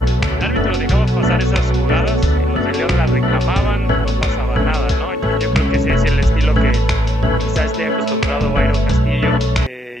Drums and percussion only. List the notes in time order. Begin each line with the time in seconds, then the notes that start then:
0.07 closed hi-hat
0.23 finger snap, kick, closed hi-hat
0.41 closed hi-hat, low conga
0.74 closed hi-hat
0.89 kick, closed hi-hat
1.08 closed hi-hat
1.23 low conga
1.41 closed hi-hat
1.56 finger snap, kick, closed hi-hat
1.74 closed hi-hat
1.89 low conga
2.08 closed hi-hat
2.23 kick, closed hi-hat
2.74 closed hi-hat
2.89 finger snap, kick, closed hi-hat
3.07 closed hi-hat, low conga
3.41 closed hi-hat
3.56 kick, closed hi-hat
3.89 low conga
4.08 closed hi-hat
4.23 finger snap, kick, closed hi-hat
4.56 low conga
4.74 closed hi-hat
4.89 kick, closed hi-hat
5.41 closed hi-hat
5.56 finger snap, kick, closed hi-hat
5.74 closed hi-hat, low conga
6.07 closed hi-hat
6.22 kick, closed hi-hat
6.41 closed hi-hat
6.56 low conga
6.74 closed hi-hat
6.89 finger snap, kick, closed hi-hat
7.07 closed hi-hat
7.23 low conga
7.41 closed hi-hat
7.56 kick, closed hi-hat
7.74 closed hi-hat
8.08 closed hi-hat
8.23 finger snap, kick, closed hi-hat
8.41 closed hi-hat, low conga
8.74 closed hi-hat
8.89 kick, closed hi-hat
9.23 low conga
9.41 closed hi-hat
9.56 finger snap, kick, closed hi-hat